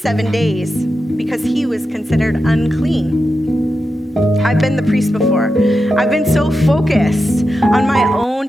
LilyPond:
<<
  \new Staff \with { instrumentName = "Felt piano" } { \time 3/4 \key gis \minor \tempo 4 = 88 r2. | r2. | dis''4. cis''8 b'8 dis''8~ | dis''2 gis''8 b''8 | }
  \new Staff \with { instrumentName = "Felt piano" } { \clef bass \time 3/4 \key gis \minor gis,8 dis8 b8 dis'8 b4 | dis,8 dis8 b8 dis'8 b4 | gis,8 dis8 gis8 b8 gis4 | dis,8 dis8 gis8 b8 gis4 | }
>>